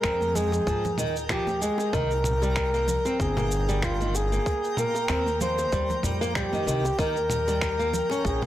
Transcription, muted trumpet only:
Already playing: A#4
0.36 G#4
1.31 G4
1.62 G#4
1.94 A#4
3.20 G#4
3.84 F4
4.16 G#4
4.79 A#4
5.42 C5
6.37 G4
6.99 A#4
8.26 G#4

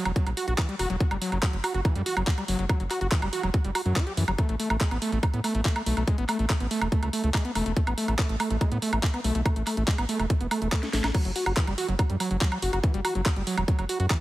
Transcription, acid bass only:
0.05 F#3
0.16 F#3
0.27 F#3
0.37 F#4
0.48 F#4
0.58 E3
0.69 G3
0.79 F#4
0.90 F#3
1.00 F#3
1.11 G3
1.22 F#3
1.32 F#3
1.43 F#3
1.53 F#3
1.64 F#4
1.74 F#4
1.85 E3
1.95 G3
2.06 F#4
2.17 F#3
2.27 F#3
2.38 G3
2.48 F#3
2.59 F#3
2.69 F#3
2.80 F#3
2.91 F#4
3.01 F#4
3.12 E3
3.22 G3
3.33 F#4
3.43 F#3
3.54 F#3
3.65 G3
3.75 F#4
3.86 F#3
3.96 F#4
4.07 G4
4.17 E3
4.28 F#3
4.38 A3
4.49 A3
4.60 A3
4.70 A3
4.81 G#3
4.91 B3
5.02 A3
5.12 A3
5.23 A3
5.34 B3
5.44 A3
5.55 A3
5.65 A3
5.76 A3
5.86 A3
5.97 A3
6.08 G#3
6.18 B3
6.29 A3
6.39 A3
6.50 A3
6.60 B3
6.71 A3
6.81 A3
6.92 A3
7.03 A3
7.13 A3
7.24 A3
7.34 G#3
7.45 B3
7.55 A3
7.66 A3
7.77 A3
7.87 B3
7.98 A3
8.08 A3
8.19 A3
8.29 A3
8.40 A3
8.50 A3
8.61 G#3
8.72 B3
8.82 A3
8.93 A3
9.03 A3
9.14 B3
9.24 A3
9.35 A3
9.46 A3
9.56 A3
9.67 A3
9.77 A3
9.88 G#3
9.98 B3
10.09 A3
10.20 A3
10.30 A3
10.41 B3
10.51 A3
10.62 A3
10.72 A3
10.83 A3
10.93 A3
11.04 A3
11.15 F#3
11.25 F#3
11.36 F#4
11.46 F#4
11.57 E3
11.67 G3
11.78 F#4
11.88 F#3
11.99 F#3
12.10 G3
12.20 F#3
12.31 F#3
12.41 F#3
12.52 F#3
12.62 F#4
12.73 F#4
12.84 E3
12.94 G3
13.05 F#4
13.15 F#3
13.26 F#3
13.36 G3
13.47 F#3
13.58 F#3
13.68 F#3
13.79 F#3
13.89 F#4
14.00 F#4
14.10 E3

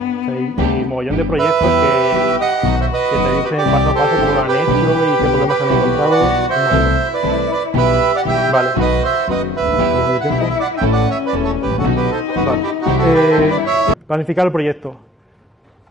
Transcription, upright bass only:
0.58 D2
1.10 G1
1.61 E2
2.12 B1
2.63 B1
3.14 F#1
3.66 C2
4.17 G1
4.67 B1
5.19 B1
5.70 B1
6.20 B1
6.71 C2
7.23 C2
7.74 B1
8.25 B1
8.77 B1
9.28 F#1
9.60 C#2
9.67 D2
9.73 D#2
9.78 E2
10.31 B1
10.81 A1
11.33 E1
11.65 G#1
11.72 A1
11.78 A#1
11.84 B1
12.36 F#1
12.87 C2
13.38 G1
13.88 C#2

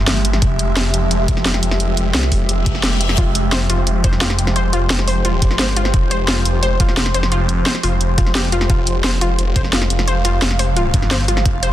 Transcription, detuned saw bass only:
Already playing: G1
0.42 F1
0.94 F1
1.11 F1
1.63 F1
2.14 C2
2.32 F1
3.18 F1
3.70 F1
3.87 F1
4.39 F1
4.90 F1
5.42 G1
5.94 F1
6.46 F1
6.63 F1
7.14 F1
7.83 F1
8.70 F1
9.21 F1
9.39 F1
9.90 F1
10.42 F1
10.94 G1
11.46 F1

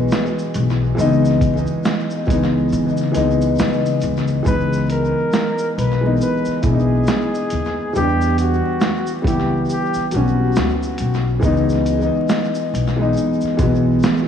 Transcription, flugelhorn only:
4.47 B4
4.91 A#4
5.78 B4
6.22 B4
6.66 G#4
7.96 G4
8.39 F#4
9.27 G4
9.70 G4
10.14 F#4

